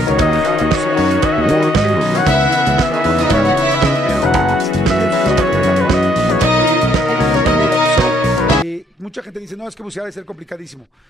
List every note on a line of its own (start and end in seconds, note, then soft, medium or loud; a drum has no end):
0.00 0.06 B2 medium
0.00 2.23 D#3 medium
0.00 0.06 B3 medium
0.00 0.18 B3 medium
0.00 0.07 D#4 medium
0.00 0.07 A#4 medium
0.00 0.18 A#4 loud
0.00 0.07 C#5 medium
0.00 0.21 D#5 medium
0.06 0.17 C#2 medium
0.06 0.16 B2 medium
0.06 0.16 B3 medium
0.06 0.16 D#4 medium
0.06 0.16 A#4 medium
0.06 0.16 C#5 medium
0.06 0.20 C#5 medium
0.06 closed hi-hat medium
0.18 0.38 D#2 loud
0.18 0.77 D#3 medium
0.18 2.25 C#4 medium
0.18 0.78 D#4 medium
0.18 0.78 F#4 medium
0.18 2.25 F#4 medium
0.18 0.78 A#4 medium
0.18 0.78 C#5 medium
0.18 0.77 D#5 loud
0.18 kick loud
0.18 closed hi-hat loud
0.18 cowbell medium
0.33 closed hi-hat soft
0.45 closed hi-hat medium
0.59 0.69 D#2 loud
0.59 closed hi-hat medium
0.71 kick loud
0.71 snare loud
0.71 cowbell medium
0.75 1.27 C#5 loud
0.96 1.16 F#2 medium
0.96 1.75 D#3 medium
0.96 1.75 D#4 medium
0.96 1.75 F#4 medium
0.96 1.75 A#4 medium
0.96 1.75 D#5 medium
0.96 open hi-hat medium
1.11 closed hi-hat medium
1.22 1.34 D#5 loud
1.22 kick loud
1.22 closed hi-hat medium
1.22 cowbell medium
1.32 1.43 E5 loud
1.38 1.50 D#2 medium
1.38 1.75 D#5 loud
1.49 1.68 D#3 loud
1.49 closed hi-hat medium
1.63 closed hi-hat medium
1.75 2.02 G#2 loud
1.75 2.19 D#5 loud
1.75 kick loud
1.75 snare loud
1.75 cowbell loud
1.88 closed hi-hat soft
2.01 2.20 B1 medium
2.01 open hi-hat medium
2.14 2.23 D#3 medium
2.14 2.24 D#4 medium
2.14 2.24 F#4 medium
2.14 2.24 A#4 medium
2.14 2.24 C#5 loud
2.14 2.85 F#5 loud
2.14 closed hi-hat medium
2.25 2.45 C#2 loud
2.25 4.32 C#3 medium
2.25 2.85 C#3 medium
2.25 4.31 E3 medium
2.25 4.31 B3 medium
2.25 2.86 B3 medium
2.25 2.86 C#4 medium
2.25 2.76 E4 loud
2.25 2.86 E4 medium
2.25 2.86 B4 medium
2.25 2.75 E5 loud
2.25 kick loud
2.25 closed hi-hat loud
2.25 cowbell medium
2.41 closed hi-hat soft
2.52 closed hi-hat medium
2.66 2.75 C#2 loud
2.66 closed hi-hat soft
2.78 kick loud
2.78 snare loud
2.78 cowbell medium
2.83 3.24 E5 loud
2.92 3.02 G#4 medium
2.92 3.02 G#5 medium
2.92 closed hi-hat soft
3.04 3.23 E2 medium
3.04 3.83 C#3 medium
3.04 3.82 C#4 medium
3.04 3.83 D#4 medium
3.04 3.83 E4 medium
3.04 3.83 B4 medium
3.04 open hi-hat medium
3.19 3.28 D#4 medium
3.19 3.28 D#5 loud
3.19 3.32 D#5 medium
3.19 snare soft
3.19 closed hi-hat medium
3.30 3.49 G#2 medium
3.30 3.42 E4 medium
3.30 3.76 C#5 loud
3.30 3.42 E5 loud
3.30 kick loud
3.30 closed hi-hat medium
3.30 cowbell medium
3.45 3.55 F#4 medium
3.45 3.55 F#5 medium
3.45 closed hi-hat soft
3.57 4.05 E4 loud
3.57 4.05 E5 loud
3.57 closed hi-hat medium
3.71 3.88 E5 loud
3.71 closed hi-hat soft
3.82 3.93 C#3 loud
3.82 kick loud
3.82 snare loud
3.82 cowbell medium
3.86 4.27 D#5 loud
3.95 closed hi-hat soft
4.09 4.18 C#2 medium
4.09 open hi-hat medium
4.22 4.34 E1 medium
4.22 4.31 C#3 medium
4.22 4.31 C#4 medium
4.22 4.31 D#4 medium
4.22 4.32 E4 medium
4.22 4.32 B4 medium
4.22 4.61 F#5 loud
4.22 closed hi-hat medium
4.33 4.53 F#1 loud
4.33 6.40 E3 medium
4.33 4.93 F#3 medium
4.33 8.46 B3 medium
4.33 4.93 C#4 medium
4.33 4.93 E4 medium
4.33 6.40 F#4 medium
4.33 4.93 G#4 medium
4.33 4.41 A#4 medium
4.33 kick loud
4.33 closed hi-hat medium
4.33 cowbell medium
4.42 4.97 B4 medium
4.49 closed hi-hat soft
4.60 closed hi-hat medium
4.73 4.83 F#1 loud
4.73 closed hi-hat medium
4.86 5.05 F#2 loud
4.86 5.30 E5 loud
4.86 kick loud
4.86 snare loud
4.86 cowbell medium
5.00 closed hi-hat soft
5.12 5.90 F#3 medium
5.12 5.90 C#4 medium
5.12 5.90 E4 medium
5.12 5.91 G#4 medium
5.12 5.91 B4 medium
5.12 open hi-hat medium
5.26 5.35 C#2 medium
5.26 5.43 D#5 loud
5.26 snare soft
5.26 closed hi-hat medium
5.37 5.83 C#5 loud
5.37 kick loud
5.37 closed hi-hat medium
5.37 cowbell medium
5.52 5.61 F#1 medium
5.52 closed hi-hat soft
5.63 5.82 F#2 medium
5.63 closed hi-hat medium
5.76 closed hi-hat medium
5.81 5.95 B4 loud
5.89 6.08 F#2 loud
5.89 kick loud
5.89 snare loud
5.89 cowbell medium
5.94 6.34 D#5 loud
6.03 closed hi-hat soft
6.16 6.35 A#1 loud
6.16 open hi-hat medium
6.29 6.39 F#3 medium
6.29 6.38 C#4 medium
6.29 6.39 E4 medium
6.29 6.39 G#4 medium
6.29 6.39 B4 medium
6.29 6.46 C#5 loud
6.29 closed hi-hat medium
6.41 6.61 B1 loud
6.41 7.00 B2 medium
6.41 8.48 D#3 medium
6.41 7.01 B3 medium
6.41 6.91 D#4 loud
6.41 7.01 D#4 medium
6.41 8.48 A#4 medium
6.41 7.01 A#4 medium
6.41 7.01 C#5 medium
6.41 6.90 D#5 loud
6.41 6.95 D#5 loud
6.41 kick loud
6.41 closed hi-hat loud
6.41 cowbell medium
6.67 closed hi-hat medium
6.81 6.91 B1 loud
6.81 closed hi-hat soft
6.94 7.37 D#5 loud
6.94 kick loud
6.94 snare loud
6.94 cowbell medium
7.08 7.18 F#4 medium
7.08 7.18 F#5 medium
7.08 closed hi-hat soft
7.18 7.39 C#2 loud
7.18 7.97 B2 medium
7.18 7.97 B3 medium
7.18 7.98 D#4 medium
7.18 7.98 A#4 medium
7.18 7.98 C#5 medium
7.18 open hi-hat medium
7.34 7.44 C#4 medium
7.34 7.44 C#5 loud
7.34 7.47 C#5 medium
7.34 snare soft
7.34 closed hi-hat medium
7.46 7.65 D#2 loud
7.46 7.57 D#4 loud
7.46 8.00 D#5 loud
7.46 7.57 D#5 loud
7.46 kick loud
7.46 closed hi-hat medium
7.46 cowbell loud
7.59 7.69 E4 medium
7.59 7.69 E5 loud
7.71 8.20 D#4 loud
7.71 8.20 D#5 loud
7.71 closed hi-hat medium
7.86 closed hi-hat medium
7.97 8.08 B2 loud
7.97 8.42 C#5 loud
7.97 kick loud
7.97 snare loud
7.97 cowbell medium
8.24 8.34 B1 loud
8.24 open hi-hat medium
8.37 8.47 B1 medium
8.37 8.46 B2 medium
8.37 8.46 B3 medium
8.37 8.47 D#4 medium
8.37 8.47 A#4 medium
8.37 8.51 B4 medium
8.37 8.47 C#5 medium
8.37 closed hi-hat medium
8.49 8.62 C#2 loud
8.49 8.62 C#3 loud
8.49 8.62 C#3 medium
8.49 8.62 B3 loud
8.49 8.62 B3 medium
8.49 8.62 E4 loud
8.49 8.62 E4 medium
8.49 8.62 E4 loud
8.49 8.62 G#4 loud
8.49 8.62 C#5 medium
8.49 8.62 E5 loud
8.49 kick loud
8.49 snare loud
8.49 crash medium